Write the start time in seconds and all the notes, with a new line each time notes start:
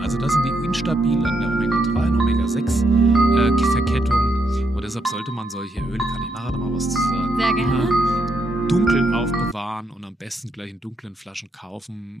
Already playing: D#3 F3 A#3 F4
0.06 F1 D4
0.29 D#6
1.25 F1 F6
1.72 D6
1.96 C2 G3 A#3 C4 G4
2.20 C6
2.67 C2
3.15 D#6
3.63 D6
3.87 C2
4.11 D#6
5.05 C6
5.77 F1 D#3 F3 A#3 C4 F4
6.00 C6
6.49 F1
6.96 D#6
7.43 D6
7.68 F1 D4
7.91 D#6
8.87 F1 F6
9.34 D6